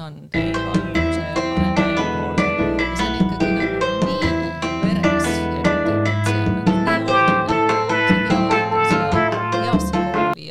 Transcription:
0.34 A1 E3 G3 C4 E4, high conga, claves
0.54 C5, high conga
0.74 E3 G3 C4 E4, high conga
0.95 E2 G3 C4 E4, high conga, claves
1.15 muted nylon-string guitar stroke, high conga
1.35 G3 C4 E4, high conga
1.56 E2, high conga
1.76 G3 C4 D4 E4, high conga, claves
1.97 B2 D3 G#3 B3 E4, high conga
2.18 high conga
2.38 D3 G#3 B3 D4 E4, high conga, claves
2.58 B1 D3 G#3 B3 E4
2.79 E4, muted nylon-string guitar stroke, high conga, claves
2.99 G#3 B3 E4, high conga
3.20 A1, high conga
3.40 D3 G#3 B3 E4 G4, high conga
3.60 E3 G3 C4 E4, high conga, claves
3.81 C5, high conga
4.01 E3 G3 C4 E4, high conga
4.22 E2 G3 C4 E4, high conga, claves
4.42 muted nylon-string guitar stroke, high conga
4.62 G3 C4 E4, high conga
4.83 E2, high conga
5.03 G3 C4 D4 E4, high conga, claves
5.24 B2 D3 G#3 B3 E4, high conga
5.45 high conga
5.64 D3 G#3 B3 D4 E4, high conga, claves
5.85 G#2 D3 G#3 B3 E4
6.05 E4, muted nylon-string guitar stroke, high conga, claves
6.26 G#3 B3 E4, high conga
6.46 A2, high conga
6.66 D3 G#3 B3 E4 A4, high conga
6.87 E3 A3 C4 E4, high bongo, high conga
7.08 G4 C5, high conga
7.27 E3 A3 C4 E4, high bongo, high conga
7.48 A2 A3 C4 E4 A4, high bongo, high conga
7.69 C4, muted nylon-string guitar stroke, high bongo, high conga
7.89 A3 C4 E4 A4 B4, high bongo, high conga
8.09 A2, high bongo, low bongo, high conga
8.30 A3 C4 E4, high bongo, high conga
8.49 F3 A3 C4 F4 A4, high bongo, high conga
8.70 A4, high conga
8.91 F3 A3 C4 F4, high bongo, high conga
9.12 A2 A3 C4 E4 F4 A4, high bongo
9.32 F4, muted nylon-string guitar stroke, high bongo, high conga
9.52 A3 C4 F4 C5, high bongo, high conga
9.73 D2, high bongo, low bongo, high conga
9.93 A3 C4 F4 A4, high bongo, high conga
10.14 D3 A3 D4 F4, high bongo, high conga

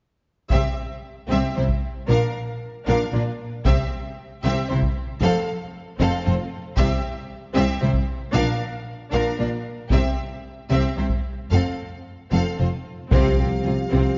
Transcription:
0.50 C2 C3 C4 G4 E5, taiko
1.28 C2 C3 C4 G4 E5
1.55 C2 C3 C4 E4 C5
1.69 taiko
2.08 A#1 A#2 D4 A#4 F5
2.86 A#1 A#2 D4 A#4 F5
3.13 A#1 A#2 D4 F4 D5
3.65 C2 C3 C4 G4 E5, taiko
4.44 C2 C3 C4 G4 E5
4.69 C2 C3 C4 E4 C5
4.82 taiko
5.22 F1 F2 C4 A4 F5
5.99 F1 F2 C4 A4 F5
6.25 F1 F2 C4 F4 C5
6.76 C2 C3 C4 G4 E5, taiko
7.54 C2 C3 C4 G4 E5
7.81 C2 C3 C4 E4 C5
7.93 taiko
8.33 A#1 A#2 D4 A#4 F5
9.12 A#1 A#2 D4 A#4 F5
9.38 A#1 A#2 D4 F4 D5
9.89 C2 C3 C4 G4 E5, taiko
10.70 C2 C3 C4 G4 E5
10.97 C2 C3 C4 E4 C5
11.10 taiko
11.51 F1 F2 C4 A4 F5
12.32 F1 F2 C4 A4 F5
12.58 F1 F2 C4 F4 C5
13.11 C2 C3 F3 C4 G4 F5, taiko
13.38 C2 C3 C4 G4
13.64 C2 C3 C4 F4
13.92 C2 C3 C4

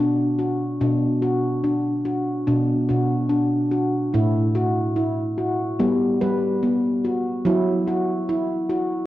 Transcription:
Already playing: B2 D4
0.39 F#4
0.81 B2 D4
1.22 F#4
1.64 D4
2.05 F#4
2.47 B2 D4
2.89 B2 F#4
3.29 D4
3.71 F#4
4.14 A2 E4
4.55 F#4
4.96 E4
5.38 F#4
5.79 G3 B3
6.21 G3 B4
6.63 B3
7.05 F#4
7.45 F#3 E4
7.88 F#4
8.29 E4
8.70 F#4

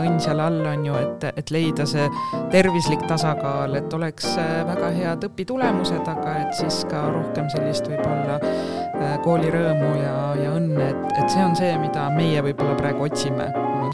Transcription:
0.05 G2 F3 A#3 F5
0.24 D#5
0.41 D5
0.59 C5
0.76 A#4
0.93 G2 F3 A#3 D5
1.62 C3 E3 A#3
1.98 B5
2.16 C6
2.32 C3 E3 A#3 E5
2.50 G5
2.68 A#5
2.85 F2 D#3 A3 A5
3.03 G5
3.20 F5
3.37 E5
3.54 D#5
3.71 F2 D#3 A3
4.23 G2 F3 A#3 G4 A#4 D5 G5
4.76 D4 G4 A#4 D5
4.93 C3 E3 A#3
5.62 F2 G3 C4 D4 D#4 A4
5.98 A5
6.15 F2 G3 C4 D4 D#4 A4 F#5
6.32 G5
6.50 F5
6.58 F2 G3 C4 D4 D#4 A4
6.68 D#5
6.85 C#5
7.01 A#2 G#3 C4 D4 F4 G4 D5
7.20 D#5
7.38 F5
7.54 A#2 G#3 C4 D4 F4 G4 D#5
7.72 D5
7.90 D#5
7.98 A#2 G#3 C4 D4 F4 G#4
8.07 F5
8.25 D5
8.41 F2 A3 C4 D4 D#4 G4 D#5
8.59 E5
8.77 F5
8.93 F2 A3 C4 D4 D#4 G4 G5
9.12 A5
9.28 F5
9.37 F2 A3 C4 D4 D#4 G4
9.63 D#5
9.80 C3 A#3 C4 D#4 G4
10.16 D#5
10.20 D5
10.32 C3 A#3 D4 D#4 G4
10.68 C5
10.76 F2 A3 C4 D4 D#4 G4
11.03 G#5
11.19 A#2 G3 G#3 C4 D4 F4
11.56 G5 G#5
11.72 A#2 G#3 C4 D4 F4 G4
12.08 F5
12.15 A#2 G#3 C4 D4 F4 G4
12.58 B2 C#4 D4 F4 G#4
12.95 E5
13.11 B2 C#4 D4 F4 G#4 C#5
13.29 D5
13.47 F5
13.54 B2 C#4 D4 F4 G#4
13.64 G#5
13.82 B5

